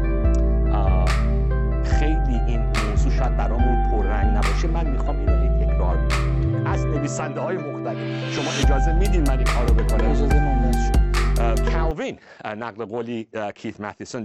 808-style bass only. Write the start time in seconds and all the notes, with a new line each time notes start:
Already playing: G1
0.24 A1
0.87 A1
1.92 G1
2.97 G1
3.60 G1
4.23 G1
5.27 A1
6.43 A2
6.69 A1
8.63 G1
9.68 G1
10.31 G1
10.94 G1